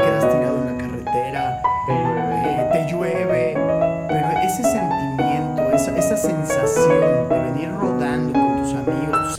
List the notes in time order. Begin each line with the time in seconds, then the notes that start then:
Already playing: A2 C#4 F#4 C#5
0.22 B2 B3 F#4 D#5
1.07 G#5
1.36 F#5
1.64 B5
1.90 E3 B3 G#5
2.05 A5
2.17 F#5
2.32 G#5
2.44 D#3 F#5
2.58 D#5
2.71 E5
3.00 F#3
3.15 C#5
3.29 D#5
3.55 E3 C#4 C#5
3.69 D#5
3.81 E5
4.09 D#3 F#5
4.23 G#5
4.36 F#5
4.64 C#3 E5
4.77 G#5
4.91 A5
5.18 D#3 B3 F#5
5.58 D#5
5.72 C#3 E5
5.98 D#5
6.24 D#3
6.50 C#5
6.63 A4
6.76 E3 B3 B4
6.90 C#5
7.02 D#5
7.30 D#3 E5
7.82 B2
8.35 C#3 C#4 G#5
8.87 D#3
9.13 E6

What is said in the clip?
quedas tirado en la carretera, Te llueve. eh, te llueve, pero ese sentimiento, esa, esa sensación de venir rodando con tus amigos, tus